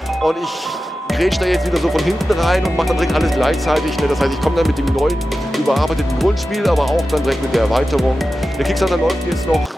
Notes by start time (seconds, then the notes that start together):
Already playing: C2
0.06 G5, closed hi-hat
0.13 closed hi-hat
0.21 C6
0.44 B5
0.66 C6
1.10 B1 D3 F#3 B3 F#4 D5, kick, closed hi-hat
1.21 closed hi-hat
1.32 B1 E5, kick, closed hi-hat
1.43 closed hi-hat
1.54 D5, closed hi-hat
1.66 closed hi-hat
1.76 C2, snare, closed hi-hat
1.88 D5
1.99 snare, closed hi-hat
2.10 closed hi-hat
2.21 B1, kick, closed hi-hat
2.32 closed hi-hat
2.43 B1 F#5, closed hi-hat
2.54 closed hi-hat
2.65 B1 E5, kick, closed hi-hat
2.87 F#5, closed hi-hat
2.99 closed hi-hat
3.10 B1, kick, closed hi-hat
3.21 kick, closed hi-hat
3.32 D5, closed hi-hat
3.43 closed hi-hat
3.54 closed hi-hat
3.66 F#5
3.76 B5, snare, closed hi-hat
3.88 closed hi-hat
3.98 B1 A5, kick, snare, closed hi-hat
4.10 closed hi-hat
4.20 B1 B5, kick, closed hi-hat
4.32 closed hi-hat
4.43 B1, kick, closed hi-hat
4.65 A1 C3 E3 A3 E4, kick, closed hi-hat
4.77 closed hi-hat
4.87 A1, kick, closed hi-hat
4.99 closed hi-hat
5.10 closed hi-hat
5.21 closed hi-hat
5.32 snare, closed hi-hat
5.54 snare, closed hi-hat
5.66 closed hi-hat
5.76 A1, kick, closed hi-hat
5.88 closed hi-hat
5.99 A1, closed hi-hat
6.10 closed hi-hat
6.21 C2, kick, closed hi-hat
6.43 D3 G3 C4, closed hi-hat
6.54 closed hi-hat
6.65 C2, kick, closed hi-hat
6.76 closed hi-hat
6.88 closed hi-hat
6.99 closed hi-hat
7.09 closed hi-hat, open hi-hat
7.17 closed hi-hat
7.24 closed hi-hat
7.32 snare, closed hi-hat
7.43 closed hi-hat
7.54 C2, kick, snare, closed hi-hat
7.65 closed hi-hat
7.76 closed hi-hat
7.88 closed hi-hat
7.99 C2, kick, closed hi-hat
8.21 B1 F#3 B3 F#4 D5, kick, closed hi-hat
8.32 closed hi-hat
8.43 B1 E5, kick, closed hi-hat
8.54 closed hi-hat
8.65 D5, closed hi-hat
8.77 closed hi-hat
8.87 C2, snare, closed hi-hat
8.99 D5
9.10 snare, closed hi-hat
9.21 closed hi-hat
9.32 B1, kick, closed hi-hat
9.43 closed hi-hat
9.54 B1 F#5, closed hi-hat